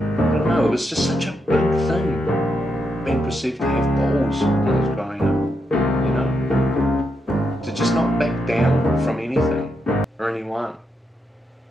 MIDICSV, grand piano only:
0, 0, Header, 1, 2, 480
1, 0, Start_track
1, 0, Tempo, 526778
1, 1367, Time_signature, 4, 2, 24, 8
1, 5214, Tempo, 520382
1, 9200, End_track
2, 0, Start_track
2, 0, Title_t, "Grand piano"
2, 0, Program_c, 0, 0
2, 0, Note_on_c, 0, 32, 94
2, 0, Note_on_c, 0, 44, 96
2, 0, Note_on_c, 0, 48, 80
2, 0, Note_on_c, 0, 56, 72
2, 0, Note_on_c, 0, 58, 70
2, 0, Note_on_c, 0, 63, 83
2, 124, Note_off_c, 0, 48, 0
2, 130, Note_off_c, 0, 56, 0
2, 133, Note_off_c, 0, 44, 0
2, 134, Note_off_c, 0, 32, 0
2, 136, Note_off_c, 0, 58, 0
2, 142, Note_off_c, 0, 63, 0
2, 166, Note_on_c, 0, 27, 86
2, 166, Note_on_c, 0, 48, 77
2, 167, Note_on_c, 0, 39, 87
2, 169, Note_on_c, 0, 63, 77
2, 170, Note_on_c, 0, 56, 66
2, 170, Note_on_c, 0, 58, 73
2, 370, Note_off_c, 0, 27, 0
2, 370, Note_off_c, 0, 39, 0
2, 370, Note_off_c, 0, 48, 0
2, 371, Note_off_c, 0, 56, 0
2, 371, Note_off_c, 0, 63, 0
2, 372, Note_off_c, 0, 58, 0
2, 411, Note_on_c, 0, 49, 70
2, 413, Note_on_c, 0, 34, 86
2, 413, Note_on_c, 0, 56, 64
2, 414, Note_on_c, 0, 46, 85
2, 414, Note_on_c, 0, 58, 64
2, 416, Note_on_c, 0, 65, 76
2, 612, Note_off_c, 0, 34, 0
2, 612, Note_off_c, 0, 49, 0
2, 612, Note_off_c, 0, 56, 0
2, 613, Note_off_c, 0, 46, 0
2, 613, Note_off_c, 0, 58, 0
2, 614, Note_off_c, 0, 65, 0
2, 878, Note_on_c, 0, 49, 68
2, 881, Note_on_c, 0, 58, 52
2, 882, Note_on_c, 0, 29, 75
2, 882, Note_on_c, 0, 41, 67
2, 883, Note_on_c, 0, 56, 59
2, 886, Note_on_c, 0, 65, 63
2, 1084, Note_off_c, 0, 49, 0
2, 1085, Note_off_c, 0, 58, 0
2, 1086, Note_off_c, 0, 29, 0
2, 1086, Note_off_c, 0, 41, 0
2, 1086, Note_off_c, 0, 56, 0
2, 1087, Note_off_c, 0, 65, 0
2, 1347, Note_on_c, 0, 51, 75
2, 1359, Note_on_c, 0, 55, 67
2, 1361, Note_off_c, 0, 51, 0
2, 1368, Note_on_c, 0, 39, 91
2, 1370, Note_on_c, 0, 51, 95
2, 1374, Note_on_c, 0, 58, 66
2, 1383, Note_on_c, 0, 67, 88
2, 2044, Note_off_c, 0, 55, 0
2, 2049, Note_off_c, 0, 39, 0
2, 2050, Note_off_c, 0, 51, 0
2, 2052, Note_off_c, 0, 58, 0
2, 2057, Note_off_c, 0, 67, 0
2, 2064, Note_on_c, 0, 51, 67
2, 2075, Note_on_c, 0, 55, 71
2, 2083, Note_on_c, 0, 34, 90
2, 2084, Note_on_c, 0, 46, 81
2, 2089, Note_on_c, 0, 58, 62
2, 2103, Note_on_c, 0, 67, 79
2, 2763, Note_off_c, 0, 51, 0
2, 2768, Note_off_c, 0, 55, 0
2, 2772, Note_off_c, 0, 34, 0
2, 2773, Note_off_c, 0, 46, 0
2, 2775, Note_off_c, 0, 58, 0
2, 2782, Note_off_c, 0, 67, 0
2, 2812, Note_on_c, 0, 51, 63
2, 2814, Note_on_c, 0, 55, 57
2, 2816, Note_on_c, 0, 39, 60
2, 2817, Note_on_c, 0, 58, 52
2, 2817, Note_on_c, 0, 67, 61
2, 3016, Note_off_c, 0, 55, 0
2, 3017, Note_off_c, 0, 39, 0
2, 3017, Note_off_c, 0, 51, 0
2, 3018, Note_off_c, 0, 58, 0
2, 3018, Note_off_c, 0, 67, 0
2, 3275, Note_on_c, 0, 53, 69
2, 3284, Note_on_c, 0, 56, 71
2, 3292, Note_on_c, 0, 49, 84
2, 3294, Note_on_c, 0, 37, 90
2, 3298, Note_on_c, 0, 61, 75
2, 3312, Note_on_c, 0, 68, 87
2, 3971, Note_off_c, 0, 53, 0
2, 3975, Note_off_c, 0, 56, 0
2, 3980, Note_off_c, 0, 37, 0
2, 3980, Note_off_c, 0, 49, 0
2, 3983, Note_off_c, 0, 61, 0
2, 3990, Note_off_c, 0, 68, 0
2, 4012, Note_on_c, 0, 53, 63
2, 4013, Note_on_c, 0, 44, 83
2, 4015, Note_on_c, 0, 56, 62
2, 4015, Note_on_c, 0, 61, 71
2, 4017, Note_on_c, 0, 32, 74
2, 4017, Note_on_c, 0, 68, 76
2, 4216, Note_off_c, 0, 44, 0
2, 4216, Note_off_c, 0, 53, 0
2, 4217, Note_off_c, 0, 56, 0
2, 4217, Note_off_c, 0, 61, 0
2, 4218, Note_off_c, 0, 32, 0
2, 4218, Note_off_c, 0, 68, 0
2, 4244, Note_on_c, 0, 52, 71
2, 4245, Note_on_c, 0, 58, 60
2, 4246, Note_on_c, 0, 67, 74
2, 4247, Note_on_c, 0, 36, 82
2, 4247, Note_on_c, 0, 60, 60
2, 4249, Note_on_c, 0, 48, 79
2, 4451, Note_off_c, 0, 52, 0
2, 4452, Note_off_c, 0, 58, 0
2, 4453, Note_off_c, 0, 36, 0
2, 4453, Note_off_c, 0, 60, 0
2, 4453, Note_off_c, 0, 67, 0
2, 4454, Note_off_c, 0, 48, 0
2, 4736, Note_on_c, 0, 58, 51
2, 4737, Note_on_c, 0, 52, 63
2, 4739, Note_on_c, 0, 31, 72
2, 4741, Note_on_c, 0, 60, 50
2, 4743, Note_on_c, 0, 43, 63
2, 4745, Note_on_c, 0, 67, 64
2, 4938, Note_off_c, 0, 52, 0
2, 4938, Note_off_c, 0, 58, 0
2, 4939, Note_off_c, 0, 31, 0
2, 4941, Note_off_c, 0, 43, 0
2, 4941, Note_off_c, 0, 60, 0
2, 4942, Note_off_c, 0, 67, 0
2, 5201, Note_on_c, 0, 51, 81
2, 5216, Note_on_c, 0, 56, 67
2, 5220, Note_on_c, 0, 36, 94
2, 5220, Note_on_c, 0, 48, 95
2, 5228, Note_on_c, 0, 60, 66
2, 5236, Note_on_c, 0, 65, 92
2, 5890, Note_off_c, 0, 51, 0
2, 5898, Note_off_c, 0, 56, 0
2, 5900, Note_off_c, 0, 36, 0
2, 5900, Note_off_c, 0, 48, 0
2, 5904, Note_off_c, 0, 60, 0
2, 5908, Note_off_c, 0, 65, 0
2, 5932, Note_on_c, 0, 51, 69
2, 5937, Note_on_c, 0, 48, 81
2, 5937, Note_on_c, 0, 56, 65
2, 5938, Note_on_c, 0, 36, 84
2, 5938, Note_on_c, 0, 60, 67
2, 5938, Note_on_c, 0, 65, 84
2, 6135, Note_off_c, 0, 51, 0
2, 6137, Note_off_c, 0, 36, 0
2, 6137, Note_off_c, 0, 48, 0
2, 6137, Note_off_c, 0, 56, 0
2, 6137, Note_off_c, 0, 60, 0
2, 6138, Note_off_c, 0, 65, 0
2, 6169, Note_on_c, 0, 37, 73
2, 6169, Note_on_c, 0, 49, 85
2, 6172, Note_on_c, 0, 56, 60
2, 6175, Note_on_c, 0, 60, 64
2, 6175, Note_on_c, 0, 65, 80
2, 6373, Note_off_c, 0, 37, 0
2, 6375, Note_off_c, 0, 49, 0
2, 6375, Note_off_c, 0, 56, 0
2, 6376, Note_off_c, 0, 60, 0
2, 6377, Note_off_c, 0, 65, 0
2, 6645, Note_on_c, 0, 56, 55
2, 6648, Note_on_c, 0, 49, 55
2, 6650, Note_on_c, 0, 44, 70
2, 6651, Note_on_c, 0, 32, 78
2, 6653, Note_on_c, 0, 60, 52
2, 6655, Note_on_c, 0, 65, 70
2, 6851, Note_off_c, 0, 56, 0
2, 6853, Note_off_c, 0, 49, 0
2, 6854, Note_off_c, 0, 32, 0
2, 6854, Note_off_c, 0, 44, 0
2, 6855, Note_off_c, 0, 60, 0
2, 6856, Note_off_c, 0, 65, 0
2, 6952, Note_on_c, 0, 31, 56
2, 7012, Note_on_c, 0, 32, 59
2, 7013, Note_off_c, 0, 31, 0
2, 7073, Note_off_c, 0, 32, 0
2, 7077, Note_on_c, 0, 33, 67
2, 7117, Note_on_c, 0, 48, 81
2, 7128, Note_on_c, 0, 53, 75
2, 7134, Note_on_c, 0, 34, 94
2, 7134, Note_on_c, 0, 46, 91
2, 7136, Note_off_c, 0, 33, 0
2, 7141, Note_on_c, 0, 58, 77
2, 7152, Note_on_c, 0, 65, 86
2, 7809, Note_off_c, 0, 48, 0
2, 7814, Note_off_c, 0, 53, 0
2, 7817, Note_off_c, 0, 34, 0
2, 7817, Note_off_c, 0, 46, 0
2, 7821, Note_off_c, 0, 58, 0
2, 7826, Note_off_c, 0, 65, 0
2, 7848, Note_on_c, 0, 53, 70
2, 7850, Note_on_c, 0, 48, 80
2, 7852, Note_on_c, 0, 58, 73
2, 7853, Note_on_c, 0, 41, 85
2, 7854, Note_on_c, 0, 29, 87
2, 7854, Note_on_c, 0, 65, 83
2, 8052, Note_off_c, 0, 53, 0
2, 8053, Note_off_c, 0, 48, 0
2, 8054, Note_off_c, 0, 58, 0
2, 8055, Note_off_c, 0, 29, 0
2, 8055, Note_off_c, 0, 41, 0
2, 8055, Note_off_c, 0, 65, 0
2, 8091, Note_on_c, 0, 49, 71
2, 8093, Note_on_c, 0, 51, 76
2, 8094, Note_on_c, 0, 39, 80
2, 8094, Note_on_c, 0, 56, 67
2, 8094, Note_on_c, 0, 58, 58
2, 8097, Note_on_c, 0, 63, 77
2, 8294, Note_off_c, 0, 49, 0
2, 8295, Note_off_c, 0, 39, 0
2, 8295, Note_off_c, 0, 51, 0
2, 8295, Note_off_c, 0, 56, 0
2, 8295, Note_off_c, 0, 58, 0
2, 8297, Note_off_c, 0, 63, 0
2, 8568, Note_on_c, 0, 49, 64
2, 8568, Note_on_c, 0, 51, 81
2, 8568, Note_on_c, 0, 55, 63
2, 8570, Note_on_c, 0, 39, 81
2, 8571, Note_on_c, 0, 58, 52
2, 8571, Note_on_c, 0, 63, 69
2, 8772, Note_off_c, 0, 49, 0
2, 8772, Note_off_c, 0, 51, 0
2, 8772, Note_off_c, 0, 55, 0
2, 8773, Note_off_c, 0, 39, 0
2, 8773, Note_off_c, 0, 58, 0
2, 8774, Note_off_c, 0, 63, 0
2, 9032, Note_on_c, 0, 48, 85
2, 9046, Note_on_c, 0, 51, 66
2, 9048, Note_on_c, 0, 32, 90
2, 9052, Note_on_c, 0, 44, 90
2, 9057, Note_on_c, 0, 56, 69
2, 9069, Note_on_c, 0, 63, 86
2, 9200, Note_off_c, 0, 32, 0
2, 9200, Note_off_c, 0, 44, 0
2, 9200, Note_off_c, 0, 48, 0
2, 9200, Note_off_c, 0, 51, 0
2, 9200, Note_off_c, 0, 56, 0
2, 9200, Note_off_c, 0, 63, 0
2, 9200, End_track
0, 0, End_of_file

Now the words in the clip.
I don't know, it was just such a big thing being perceived to have balls when I was growing up, you know? to just not back down from anything or anyone.